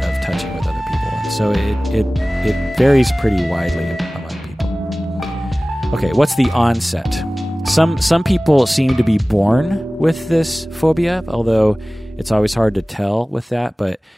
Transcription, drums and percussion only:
0.02 closed hi-hat soft
0.02 shaker soft
0.33 snare loud
0.33 closed hi-hat medium
0.62 kick medium
0.62 closed hi-hat medium
0.62 shaker medium
0.93 kick medium
0.93 closed hi-hat medium
1.24 shaker medium
1.54 snare loud
1.54 closed hi-hat medium
1.85 shaker medium
2.16 kick loud
2.16 closed hi-hat medium
2.47 closed hi-hat soft
2.47 shaker soft
2.78 snare loud
2.78 closed hi-hat medium
3.07 kick medium
3.07 closed hi-hat soft
3.07 shaker medium
3.38 closed hi-hat medium
3.68 shaker medium
3.99 snare loud
3.99 closed hi-hat medium
4.29 snare soft
4.29 shaker medium
4.60 kick loud
4.60 closed hi-hat medium
4.92 closed hi-hat soft
4.92 shaker soft
5.22 cross-stick loud
5.22 closed hi-hat medium
5.52 kick medium
5.52 closed hi-hat soft
5.52 shaker soft
5.83 kick medium
5.83 closed hi-hat medium
6.13 shaker soft
6.44 cross-stick loud
6.44 closed hi-hat medium
6.74 shaker medium
7.05 kick loud
7.05 closed hi-hat medium
7.37 closed hi-hat soft
7.37 shaker soft
7.68 cross-stick loud
7.68 closed hi-hat medium
7.97 kick medium
7.97 closed hi-hat soft
7.97 shaker soft
8.28 kick medium
8.28 closed hi-hat medium
8.58 shaker soft
8.89 cross-stick medium
8.89 closed hi-hat medium
9.19 kick medium
9.19 shaker medium

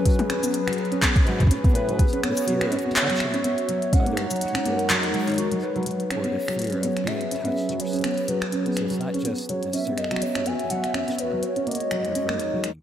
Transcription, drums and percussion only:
0.06 kick medium
0.06 closed hi-hat medium
0.19 closed hi-hat soft
0.19 high tom medium
0.30 finger snap medium
0.30 closed hi-hat medium
0.43 closed hi-hat soft
0.43 cabasa medium
0.54 closed hi-hat medium
0.68 finger snap medium
0.68 closed hi-hat soft
0.73 closed hi-hat medium
0.78 closed hi-hat soft
0.85 closed hi-hat soft
0.92 closed hi-hat soft
1.02 finger snap medium
1.02 kick medium
1.02 clap loud
1.02 closed hi-hat medium
1.16 kick loud
1.16 closed hi-hat soft
1.27 closed hi-hat soft
1.40 kick soft
1.40 closed hi-hat soft
1.43 kick medium
1.47 kick medium
1.47 closed hi-hat medium
1.64 kick loud
1.64 closed hi-hat soft
1.75 closed hi-hat medium
1.89 closed hi-hat soft
1.99 kick medium
1.99 closed hi-hat medium
2.13 closed hi-hat soft
2.23 finger snap medium
2.23 closed hi-hat medium
2.37 closed hi-hat soft
2.37 cabasa medium
2.48 closed hi-hat medium
2.61 finger snap medium
2.61 closed hi-hat soft
2.72 closed hi-hat medium
2.79 closed hi-hat soft
2.96 clap loud
2.96 closed hi-hat medium
3.10 finger snap soft
3.10 closed hi-hat soft
3.20 finger snap medium
3.20 closed hi-hat soft
3.34 closed hi-hat soft
3.44 closed hi-hat medium
3.58 closed hi-hat soft
3.69 closed hi-hat medium
3.82 closed hi-hat soft
3.93 kick medium
3.93 closed hi-hat loud
4.06 closed hi-hat soft
4.17 finger snap medium
4.17 closed hi-hat medium
4.31 closed hi-hat soft
4.31 cabasa medium
4.36 closed hi-hat soft
4.41 closed hi-hat medium
4.48 closed hi-hat soft
4.55 finger snap medium
4.55 closed hi-hat soft
4.66 closed hi-hat medium
4.79 closed hi-hat soft
4.90 finger snap medium
4.90 clap loud
4.90 closed hi-hat loud
5.03 closed hi-hat soft
5.14 closed hi-hat soft
5.28 closed hi-hat soft
5.30 closed hi-hat soft
5.32 closed hi-hat soft
5.34 closed hi-hat soft
5.36 closed hi-hat soft
5.38 closed hi-hat loud
5.52 closed hi-hat soft
5.76 closed hi-hat soft
5.83 closed hi-hat soft
5.86 closed hi-hat medium
5.91 closed hi-hat soft
6.00 closed hi-hat soft
6.10 finger snap medium
6.10 closed hi-hat medium
6.24 closed hi-hat soft
6.48 finger snap medium
6.48 closed hi-hat soft
6.59 closed hi-hat medium
6.62 closed hi-hat soft
6.64 closed hi-hat soft
6.67 closed hi-hat soft
6.70 closed hi-hat soft
6.72 closed hi-hat soft
6.83 closed hi-hat medium
6.97 finger snap soft
6.97 closed hi-hat soft
7.07 finger snap medium
7.07 closed hi-hat soft
7.21 closed hi-hat soft
7.31 closed hi-hat medium
7.45 closed hi-hat soft
7.69 closed hi-hat soft
7.80 closed hi-hat medium
7.93 closed hi-hat soft
7.96 closed hi-hat soft
7.99 closed hi-hat soft
8.01 finger snap medium
8.01 closed hi-hat soft
8.04 closed hi-hat medium
8.07 closed hi-hat soft
8.11 closed hi-hat soft
8.14 closed hi-hat soft
8.18 closed hi-hat soft
8.28 closed hi-hat medium
8.42 finger snap medium
8.42 closed hi-hat soft
8.52 closed hi-hat medium
8.66 closed hi-hat soft
8.77 finger snap medium
8.77 closed hi-hat medium
8.90 closed hi-hat soft
9.01 closed hi-hat soft
9.14 closed hi-hat soft
9.25 closed hi-hat medium
9.38 closed hi-hat soft
9.49 closed hi-hat medium
9.63 closed hi-hat soft
9.73 closed hi-hat medium
9.87 closed hi-hat soft
9.98 finger snap soft
9.98 closed hi-hat medium
10.04 finger snap soft
10.11 finger snap soft
10.11 closed hi-hat soft
10.16 finger snap medium
10.22 closed hi-hat medium
10.35 finger snap medium
10.35 closed hi-hat soft
10.46 closed hi-hat medium
10.60 closed hi-hat soft
10.70 closed hi-hat medium
10.84 finger snap soft
10.84 closed hi-hat soft
10.94 finger snap medium
10.94 closed hi-hat soft
11.08 closed hi-hat soft
11.19 closed hi-hat medium
11.43 closed hi-hat medium
11.56 closed hi-hat soft
11.67 closed hi-hat soft
11.71 closed hi-hat medium
11.75 closed hi-hat medium
11.80 closed hi-hat soft
11.91 finger snap medium
11.91 closed hi-hat medium
12.05 closed hi-hat soft
12.15 closed hi-hat medium
12.29 finger snap medium
12.40 closed hi-hat medium
12.64 finger snap medium
12.64 closed hi-hat medium

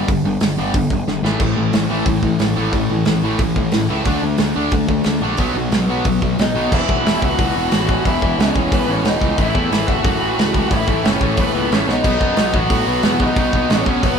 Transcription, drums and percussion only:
0.08 kick loud
0.08 open hi-hat medium
0.40 snare loud
0.40 open hi-hat medium
0.74 kick loud
0.74 open hi-hat medium
0.90 kick medium
1.08 snare medium
1.25 snare medium
1.40 kick loud
1.40 crash medium
1.73 snare loud
1.73 open hi-hat medium
2.06 kick loud
2.06 open hi-hat medium
2.23 kick medium
2.39 snare loud
2.39 open hi-hat medium
2.73 kick loud
2.73 open hi-hat soft
3.05 snare loud
3.05 open hi-hat medium
3.39 kick loud
3.39 open hi-hat medium
3.56 kick medium
3.72 snare loud
3.72 open hi-hat medium
4.05 kick loud
4.05 open hi-hat medium
4.38 snare loud
4.38 open hi-hat medium
4.71 kick loud
4.71 open hi-hat medium
4.89 kick medium
5.04 snare loud
5.04 open hi-hat medium
5.37 kick loud
5.37 open hi-hat medium
5.72 snare loud
5.72 open hi-hat medium
6.05 kick loud
6.05 open hi-hat medium
6.22 kick medium
6.39 snare loud
6.39 open hi-hat medium
6.72 kick loud
6.72 crash loud
6.89 kick medium
7.06 snare loud
7.06 open hi-hat medium
7.22 kick loud
7.39 kick loud
7.39 open hi-hat medium
7.71 snare loud
7.71 open hi-hat medium
7.89 kick medium
8.05 kick loud
8.05 open hi-hat medium
8.22 kick loud
8.40 snare loud
8.40 open hi-hat medium
8.56 kick loud
8.72 kick loud
8.72 open hi-hat medium
9.05 snare loud
9.05 open hi-hat medium
9.21 kick loud
9.38 kick loud
9.38 open hi-hat medium
9.55 kick medium
9.72 snare loud
9.72 open hi-hat medium
9.88 kick loud
10.05 kick loud
10.05 open hi-hat medium
10.39 snare loud
10.39 open hi-hat medium
10.54 kick loud
10.71 kick loud
10.71 open hi-hat medium
10.88 kick medium
11.05 snare loud
11.05 open hi-hat medium
11.21 kick loud
11.37 kick loud
11.37 open hi-hat medium
11.72 snare loud
11.72 open hi-hat medium
11.89 snare medium
12.04 kick loud
12.04 crash loud
12.21 kick loud
12.37 snare loud
12.37 open hi-hat medium
12.54 kick loud
12.70 kick loud
12.70 open hi-hat medium
13.03 snare loud
13.03 open hi-hat medium
13.20 kick medium
13.36 kick loud
13.36 open hi-hat medium
13.53 kick medium
13.70 snare loud
13.70 open hi-hat medium
13.86 kick loud
14.03 kick loud
14.03 open hi-hat medium

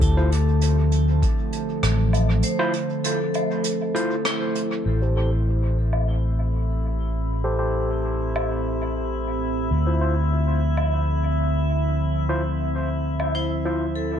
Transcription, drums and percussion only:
0.01 kick loud
0.01 closed hi-hat medium
0.32 closed hi-hat soft
0.61 closed hi-hat medium
0.92 closed hi-hat soft
1.23 kick loud
1.23 closed hi-hat medium
1.53 closed hi-hat soft
1.83 cross-stick medium
1.83 closed hi-hat medium
2.13 closed hi-hat soft
2.13 low woodblock medium
2.43 closed hi-hat medium
2.73 closed hi-hat soft
3.04 closed hi-hat medium
3.34 closed hi-hat soft
3.34 low woodblock medium
3.64 closed hi-hat medium
3.96 closed hi-hat soft
4.25 cross-stick medium
4.25 closed hi-hat medium
4.55 closed hi-hat soft
5.93 low woodblock medium
8.36 low woodblock medium
10.77 low woodblock medium
13.20 low woodblock medium

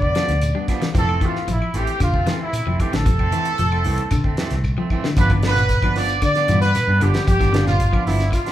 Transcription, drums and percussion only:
0.02 kick medium
0.15 snare medium
0.15 closed hi-hat soft
0.15 shekere soft
0.28 snare soft
0.28 closed hi-hat soft
0.41 closed hi-hat medium
0.41 claves medium
0.41 shekere medium
0.68 kick medium
0.68 snare soft
0.68 closed hi-hat soft
0.68 claves medium
0.68 shekere soft
0.82 snare medium
0.82 closed hi-hat soft
0.95 kick medium
0.95 closed hi-hat medium
0.95 shekere medium
1.09 claves medium
1.21 kick medium
1.21 closed hi-hat soft
1.21 shekere soft
1.36 snare soft
1.48 closed hi-hat medium
1.48 shekere medium
1.62 claves medium
1.74 closed hi-hat medium
1.74 shekere soft
1.87 closed hi-hat soft
2.00 kick medium
2.00 closed hi-hat medium
2.00 claves medium
2.00 shekere medium
2.14 kick medium
2.27 snare medium
2.27 closed hi-hat soft
2.27 shekere soft
2.53 closed hi-hat medium
2.53 claves medium
2.53 shekere medium
2.80 kick medium
2.80 closed hi-hat medium
2.80 claves medium
2.80 shekere soft
2.93 snare medium
2.93 closed hi-hat medium
3.06 kick loud
3.06 closed hi-hat medium
3.06 shekere medium
3.19 kick medium
3.19 claves medium
3.32 closed hi-hat medium
3.32 shekere soft
3.45 closed hi-hat soft
3.58 closed hi-hat medium
3.58 shekere medium
3.72 claves medium
3.84 open hi-hat medium
3.84 shekere soft
3.98 closed hi-hat soft
4.11 kick medium
4.11 closed hi-hat medium
4.11 claves medium
4.11 shekere loud
4.24 kick medium
4.37 snare medium
4.37 closed hi-hat medium
4.37 shekere soft
4.50 snare soft
4.50 closed hi-hat soft
4.64 kick soft
4.64 claves medium
4.64 shekere medium
4.90 kick medium
4.90 claves medium
4.90 shekere soft
5.04 snare medium
5.17 kick medium
5.17 closed hi-hat medium
5.17 shekere medium
5.30 kick medium
5.30 closed hi-hat soft
5.30 claves medium
5.42 snare medium
5.42 closed hi-hat medium
5.42 shekere soft
5.56 snare soft
5.56 closed hi-hat soft
5.56 shekere loud
5.69 kick medium
5.69 closed hi-hat medium
5.69 shekere medium
5.82 kick medium
5.82 closed hi-hat soft
5.82 claves medium
5.96 snare soft
5.96 open hi-hat medium
5.96 shekere soft
6.08 closed hi-hat soft
6.08 shekere medium
6.22 kick medium
6.22 closed hi-hat medium
6.22 claves medium
6.22 shekere medium
6.35 snare soft
6.35 closed hi-hat soft
6.48 closed hi-hat soft
6.48 shekere medium
6.62 snare soft
6.62 closed hi-hat soft
6.75 snare soft
6.75 closed hi-hat medium
6.75 claves medium
6.75 shekere medium
7.01 closed hi-hat medium
7.01 claves medium
7.01 shekere soft
7.14 snare medium
7.14 closed hi-hat soft
7.14 shekere medium
7.27 kick loud
7.27 closed hi-hat medium
7.27 shekere medium
7.41 kick medium
7.41 snare soft
7.41 closed hi-hat soft
7.41 claves medium
7.54 snare medium
7.54 closed hi-hat medium
7.54 shekere soft
7.67 snare soft
7.67 closed hi-hat soft
7.67 shekere loud
7.80 kick medium
7.80 closed hi-hat medium
7.80 shekere medium
7.93 kick medium
7.93 claves medium
8.07 snare soft
8.07 open hi-hat medium
8.07 shekere soft
8.20 snare soft
8.20 closed hi-hat soft
8.20 shekere medium
8.33 kick medium
8.33 closed hi-hat medium
8.33 claves medium
8.33 shekere medium
8.46 snare soft
8.46 closed hi-hat soft

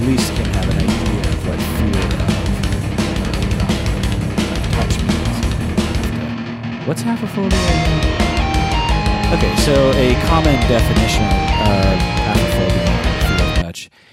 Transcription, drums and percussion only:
0.01 open hi-hat medium
0.18 snare loud
0.18 open hi-hat medium
0.36 kick medium
0.36 open hi-hat soft
0.45 kick medium
0.53 kick medium
0.53 open hi-hat medium
0.63 kick medium
0.71 kick medium
0.71 open hi-hat medium
0.80 kick medium
0.88 snare loud
0.88 open hi-hat medium
1.06 kick medium
1.06 open hi-hat medium
1.23 kick loud
1.23 open hi-hat medium
1.32 kick medium
1.41 open hi-hat medium
1.58 snare medium
1.75 floor tom medium
1.93 kick loud
1.93 open hi-hat medium
2.02 kick medium
2.11 kick medium
2.11 open hi-hat medium
2.20 kick medium
2.28 snare loud
2.28 open hi-hat medium
2.46 kick medium
2.46 open hi-hat medium
2.63 kick loud
2.63 open hi-hat medium
2.72 kick medium
2.81 open hi-hat medium
2.98 snare loud
2.98 open hi-hat medium
3.16 kick medium
3.16 open hi-hat medium
3.25 kick medium
3.33 kick medium
3.33 open hi-hat medium
3.42 kick medium
3.51 kick medium
3.51 open hi-hat medium
3.60 kick medium
3.69 snare loud
3.69 open hi-hat medium
3.86 kick medium
3.86 open hi-hat medium
4.03 kick loud
4.03 open hi-hat medium
4.12 kick medium
4.21 open hi-hat soft
4.38 snare loud
4.38 open hi-hat medium
4.55 kick medium
4.55 open hi-hat soft
4.64 kick medium
4.73 kick medium
4.73 open hi-hat medium
4.82 kick medium
4.90 kick medium
4.90 open hi-hat medium
4.99 kick medium
5.09 snare loud
5.09 open hi-hat medium
5.25 kick medium
5.25 open hi-hat medium
5.43 kick loud
5.43 open hi-hat medium
5.51 kick medium
5.61 open hi-hat medium
5.77 snare loud
5.77 open hi-hat medium
5.95 kick medium
5.95 open hi-hat medium
6.03 kick medium
7.51 kick medium
7.51 crash loud
7.51 crash medium
7.68 kick loud
7.85 kick medium
7.85 crash medium
8.03 kick loud
8.20 kick medium
8.20 snare loud
8.20 crash medium
8.37 kick medium
8.54 kick medium
8.54 crash medium
8.72 kick medium
8.88 kick loud
8.88 crash medium
9.06 kick loud
9.23 kick medium
9.23 crash medium
9.41 kick loud
9.58 kick loud
9.58 snare loud
9.58 crash medium
9.76 kick medium
9.93 kick loud
9.93 crash medium
10.10 kick medium
10.27 kick loud
10.27 crash medium
10.45 kick loud
10.61 kick medium
10.61 crash medium
10.79 kick loud
10.96 kick loud
10.96 snare loud
10.96 crash medium
11.14 kick medium
11.31 kick loud
11.31 crash medium
11.48 kick medium
11.65 kick loud
11.65 crash medium
11.83 kick loud
12.00 kick loud
12.00 crash medium
12.17 kick medium
12.35 kick medium
12.35 snare loud
12.35 crash medium
12.52 kick medium
12.70 kick medium
12.70 crash medium
12.87 kick medium
13.04 kick medium
13.04 crash medium
13.21 kick loud
13.38 kick loud
13.38 crash medium
13.56 kick loud

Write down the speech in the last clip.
least can have an idea of what fear of of um, of touch means. You know, you don't have to. What's haphophobia again? Blah blah blah. Anyway. Okay, so a common definition of haphophobia or the fear of touch